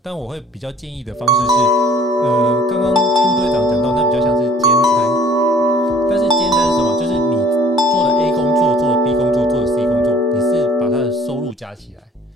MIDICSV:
0, 0, Header, 1, 3, 480
1, 0, Start_track
1, 0, Key_signature, 2, "major"
1, 0, Tempo, 419580
1, 1222, Time_signature, 4, 2, 24, 8
1, 13164, End_track
2, 0, Start_track
2, 0, Title_t, "Synth bell"
2, 0, Program_c, 0, 98
2, 1461, Note_on_c, 0, 85, 76
2, 1690, Note_off_c, 0, 85, 0
2, 1706, Note_on_c, 0, 83, 82
2, 3098, Note_off_c, 0, 83, 0
2, 3384, Note_on_c, 0, 81, 72
2, 3598, Note_off_c, 0, 81, 0
2, 3611, Note_on_c, 0, 81, 76
2, 5011, Note_off_c, 0, 81, 0
2, 5303, Note_on_c, 0, 85, 71
2, 5530, Note_off_c, 0, 85, 0
2, 5536, Note_on_c, 0, 83, 81
2, 6933, Note_off_c, 0, 83, 0
2, 7212, Note_on_c, 0, 81, 79
2, 7445, Note_off_c, 0, 81, 0
2, 7461, Note_on_c, 0, 83, 79
2, 7913, Note_off_c, 0, 83, 0
2, 8902, Note_on_c, 0, 81, 80
2, 10296, Note_off_c, 0, 81, 0
2, 13164, End_track
3, 0, Start_track
3, 0, Title_t, "Glass harmonica"
3, 0, Program_c, 1, 92
3, 1222, Note_on_c, 1, 69, 57
3, 1223, Note_on_c, 1, 59, 62
3, 1223, Note_on_c, 1, 66, 57
3, 1223, Note_on_c, 1, 74, 71
3, 5024, Note_off_c, 1, 66, 0
3, 5024, Note_off_c, 1, 69, 0
3, 5062, Note_on_c, 1, 64, 57
3, 5062, Note_on_c, 1, 67, 62
3, 8857, Note_off_c, 1, 59, 0
3, 8857, Note_off_c, 1, 74, 0
3, 8863, Note_off_c, 1, 64, 0
3, 8863, Note_off_c, 1, 67, 0
3, 8903, Note_on_c, 1, 66, 58
3, 8903, Note_on_c, 1, 74, 71
3, 8904, Note_on_c, 1, 59, 64
3, 8904, Note_on_c, 1, 69, 58
3, 12342, Note_off_c, 1, 66, 0
3, 12342, Note_off_c, 1, 74, 0
3, 12343, Note_off_c, 1, 59, 0
3, 12343, Note_off_c, 1, 69, 0
3, 13164, End_track
0, 0, End_of_file